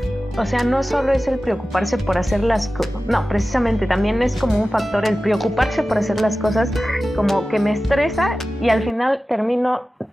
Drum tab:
CC |----------------|x---------------|x---------------|----------------|
TB |----------------|--x---x---------|--x---x---x---x-|--x---x---x---x-|
CP |----x-----------|----x-----------|----x-------x---|----x-------x---|
SD |------------o---|---------------o|----------------|----------------|
T2 |--------------o-|----------------|----------------|----------------|
FT |---------------o|----------------|----------------|----------------|
BD |o-------o-------|o-------o-------|o-------o-------|o-------o-------|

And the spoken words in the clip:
o sea, no solo es el preocuparse por hacer las cosas, no, precisamente también es como un factor el preocuparse por hacer las cosas como que me estresa y al final termino